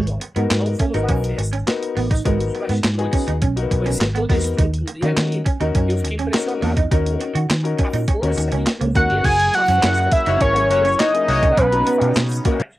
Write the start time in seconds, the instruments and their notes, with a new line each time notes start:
Already playing: fingered electric bass G#1
0.07 closed hi-hat
0.21 muted clean electric guitar stroke, closed hi-hat
0.36 fingered electric bass G#2, grand piano B3 D#4 F#4 A#4, clean electric guitar B3, closed hi-hat
0.51 fingered electric bass G#2, muted clean electric guitar stroke, snare, clap, closed hi-hat
0.66 closed hi-hat
0.80 clean electric guitar C#4, kick, closed hi-hat
0.94 fingered electric bass G#1, grand piano B3 D#4 F#4 A#4, clean electric guitar D#4, closed hi-hat
1.09 fingered electric bass B1, clean electric guitar C#4, kick, closed hi-hat
1.24 closed hi-hat
1.38 fingered electric bass G#1, muted clean electric guitar stroke, closed hi-hat
1.53 clean electric guitar C#4, closed hi-hat
1.67 grand piano B3 D#4 F#4 A#4, muted clean electric guitar stroke, snare, clap, closed hi-hat
1.83 closed hi-hat
1.97 fingered electric bass A1, clean electric guitar B3, open hi-hat
2.11 clean electric guitar D#4, kick, closed hi-hat
2.25 fingered electric bass G#1, clean electric guitar G#3, grand piano B3 D#4 F#4 A#4, kick, closed hi-hat
2.40 closed hi-hat
2.55 muted clean electric guitar stroke, closed hi-hat
2.69 fingered electric bass G#2, clean electric guitar B3, closed hi-hat
2.84 fingered electric bass G#2, muted clean electric guitar stroke, snare, clap, closed hi-hat
2.98 grand piano B3 D#4 F#4 G#4, closed hi-hat
3.13 clean electric guitar C#4, kick, closed hi-hat
3.28 fingered electric bass D#2, clean electric guitar D#4, closed hi-hat
3.42 fingered electric bass B1, clean electric guitar C#4, kick, closed hi-hat
3.56 grand piano A#3 D#4 F#4 A#4, closed hi-hat
3.62 grand piano B3
3.71 fingered electric bass B1, muted clean electric guitar stroke, kick, closed hi-hat
3.86 clean electric guitar C#4, closed hi-hat
4.00 fingered electric bass G#1, muted clean electric guitar stroke, snare, clap, closed hi-hat
4.15 clean electric guitar B3, closed hi-hat
4.29 fingered electric bass E2, clean electric guitar B3, grand piano B3 D#4 F#4 A#4, kick, open hi-hat
4.44 closed hi-hat
4.58 fingered electric bass D#2, clean electric guitar D#4, kick, closed hi-hat
4.74 closed hi-hat
4.88 muted clean electric guitar stroke, closed hi-hat
5.02 fingered electric bass D#3, clean electric guitar A#3, grand piano C#4 D#4 F#4 A#4, closed hi-hat
5.16 fingered electric bass D#3, muted clean electric guitar stroke, snare, clap, closed hi-hat
5.32 closed hi-hat
5.45 clean electric guitar C#4, kick, closed hi-hat
5.60 fingered electric bass D#2, grand piano C#4 D#4 F#4 A#4, clean electric guitar D#4, closed hi-hat
5.75 fingered electric bass F#2, clean electric guitar C#4, kick, closed hi-hat
5.90 closed hi-hat
6.04 fingered electric bass D#2, muted clean electric guitar stroke, closed hi-hat
6.19 clean electric guitar C#4, closed hi-hat
6.33 grand piano C#4 D#4 F#4 A#4, muted clean electric guitar stroke, snare, clap, closed hi-hat
6.48 closed hi-hat
6.62 fingered electric bass E2, clean electric guitar A#3, open hi-hat
6.77 clean electric guitar D#4, kick, closed hi-hat
6.91 fingered electric bass D#2, grand piano C#4 D#4 F#4 A#4, clean electric guitar D#4, kick, closed hi-hat
7.06 closed hi-hat
7.20 muted clean electric guitar stroke, closed hi-hat
7.35 fingered electric bass D#3, clean electric guitar F#4, closed hi-hat
7.50 fingered electric bass D#3, muted clean electric guitar stroke, snare, clap, closed hi-hat
7.63 grand piano C#4 D#4 F#4 A#4, closed hi-hat
7.78 clean electric guitar C#4, kick, closed hi-hat
7.93 fingered electric bass A#2, clean electric guitar D#4, closed hi-hat
8.08 clean electric guitar C#4, kick, closed hi-hat
8.22 fingered electric bass D#2, grand piano C#4 D#4 F#4 A#4, closed hi-hat
8.37 fingered electric bass D#2, muted clean electric guitar stroke, closed hi-hat
8.52 fingered electric bass C#2, clean electric guitar C#4, closed hi-hat
8.66 muted clean electric guitar stroke, snare, clap, closed hi-hat
8.81 fingered electric bass C#2, clean electric guitar A#3, closed hi-hat
8.95 fingered electric bass D#2, clean electric guitar A#3, grand piano C#4 D#4 F#4 A#4, analog synth lead F#5, kick, closed hi-hat
9.10 fingered electric bass G1, closed hi-hat
9.24 fingered electric bass F#1, analog synth pad C#3 F#3 A#3 E4, clean electric guitar F#4, analog synth lead G#5, kick, closed hi-hat, crash
9.40 closed hi-hat
9.54 analog synth lead F#5, muted clean electric guitar stroke, closed hi-hat
9.68 fingered electric bass F#2, clean electric guitar C#4, closed hi-hat
9.82 fingered electric bass F#2, grand piano C#4 E4 G#4 A#4, clean electric guitar E4, snare, clap, closed hi-hat
9.98 muted clean electric guitar stroke, closed hi-hat
10.11 analog synth lead E5, kick, closed hi-hat
10.26 fingered electric bass F#1, horn section A#3 F#4 C#5, clean electric guitar D#4, closed hi-hat
10.41 fingered electric bass G#1, grand piano C#4 E4 G#4 A#4, clean electric guitar C#4, analog synth lead C#5, kick, closed hi-hat
10.56 closed hi-hat
10.70 fingered electric bass F#1, horn section A#3 F#4 C#5, analog synth lead C#5, muted clean electric guitar stroke, closed hi-hat
10.85 clean electric guitar C#4, closed hi-hat
10.99 horn section A#3 F#4 C#5, clean electric guitar D#4, analog synth lead D#5, snare, clap, closed hi-hat
11.14 grand piano C#4 E4 G#4 A#4, closed hi-hat
11.28 fingered electric bass C2, horn section A#3 F#4 C#5, muted clean electric guitar stroke, open hi-hat
11.43 clean electric guitar C#4, kick, closed hi-hat
11.57 fingered electric bass B1, analog synth pad B3 C#4 D#4, clean electric guitar C#4, analog synth lead B4, kick, closed hi-hat
11.72 grand piano C#4 D#4 F#4 A#5, closed hi-hat
11.87 clean electric guitar B3, closed hi-hat
12.01 fingered electric bass B2, muted clean electric guitar stroke, closed hi-hat
12.16 fingered electric bass B2, snare, clap, closed hi-hat
12.32 closed hi-hat
12.45 clean electric guitar A#3, grand piano C#4 D#4 F#4 A#4, kick, closed hi-hat
12.59 horn section A#3 F#4 C#5